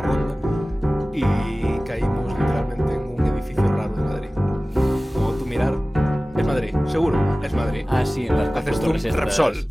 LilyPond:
<<
  \new Staff \with { instrumentName = "Grand piano" } { \clef bass \time 3/4 \key g \minor \tempo 4 = 153 <d, d g a g'>8 r8 <a,, a, d g a g'>8 r8 <d, d g a g'>8 r8 | <g,, g, d g bes g'>8 r8 <d, d g bes g'>8 r8 <g,, g, d g bes g'>8 r32 b,,32 c,32 cis,32 | <d, d g bes g'>8 r8 <d, d g bes g'>8 r8 <d, d a c' fis'>8 r8 | <g,, g, d a bes g'>8 r8 <d, d a bes g'>8 r8 <g,, g, d a bes g'>8 r8 |
<c, c ees g c' g'>8 r8 <g,, g, ees g c' g'>8 r8 <c, c ees g c' g'>8 r8 | <d, d fis a fis'>8 r8 <a,, a, d fis a fis'>8 r8 <d, d fis a fis'>8 r32 e,32 f,32 fis,32 | <g,, g, d g bes g'>8 r8 <d, d g bes g'>8 r8 <g,, g, d g bes g'>8 r8 | <d, d fis a d' a'>8 r8 <a,, a, fis a d' a'>8 r8 <d, d fis a d' a'>8 r8 | }
  \new Staff \with { instrumentName = "Double bass" } { \clef bass \time 3/4 \key g \minor d,8 r8 a,,8 r8 d,8 r8 | g,,8 r8 d,8 r8 g,,8 c,8 | d,8 r8 d,8 r8 d,8 r8 | g,,8 r8 d,8 r8 g,,8 r8 |
c,8 r8 g,,8 r8 c,8 r8 | d,8 r8 a,,8 r8 d,8 f,,8 | g,,8 r8 d,8 r8 g,,8 r8 | d,8 r8 a,,8 r8 d,8 r8 | }
>>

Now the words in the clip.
ronda y caímos literalmente en un edificio raro de Madrid. Como tú mirar, es Madrid, seguro, es Madrid. Ah, sí, en las cuatro Haces torres estas. Repsol.